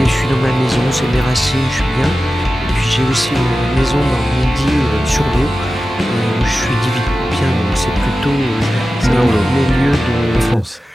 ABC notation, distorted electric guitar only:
X:1
M:4/4
L:1/8
Q:"Swing" 1/4=91
K:G
V:1 name="Distorted electric guitar" clef=bass
[D,A,] [D,A,] [D,B,] [D,A,] [D,A,] [D,A,] [D,A,] [D,A,] | [D,A,] [D,A,] [D,B,] [D,A,] [D,A,] [D,A,] [D,A,] [D,A,] | [D,A,] [D,A,] [D,B,] [D,A,] [D,A,] [D,A,] [D,A,] [D,A,] | [G,,D,] [G,,D,] [G,,E,] [G,,D,] [G,,D,] [G,,D,] [G,,D,] [G,,D,] |]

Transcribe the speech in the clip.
Et je suis dans ma maison, c'est mes racines, je suis bien. Et puis, j'ai aussi une maison dans le Midi euh, sur l'eau et où je suis divide pour bien. Donc, c'est plutôt euh, mes, mes, lieux de. La France.